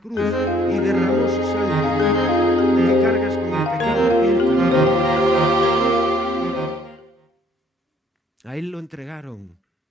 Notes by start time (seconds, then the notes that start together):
0.16 F2 G#3 D#4 G#4
0.32 C4 G#4
0.47 F4 F5
0.78 C4 G4
0.93 F3
1.08 G4 C5
1.67 D#3
1.84 F5
1.99 G#3 G#4
2.14 C4 G#4
2.29 F4 F5
2.59 C4 G4
2.75 F3
2.89 G4 C5
3.51 D#3
3.66 F5
3.80 D#2 A#3 F4 G4 A#4
3.95 C4 A#4
4.10 F4 F5
4.40 C4 G4
4.56 F3
4.71 D#3 G4 C5
4.87 G5
5.03 A#3
5.17 G4 C5
5.33 D#3
5.48 G4 F5
5.62 A#3 A#4
5.78 C4 A#4
5.93 F4 F5
6.23 C4 G4
6.38 F3
6.53 D#3 G4 C5
6.68 G5
6.84 A#3
6.99 G4 C5
7.14 D#3
7.29 G4 F5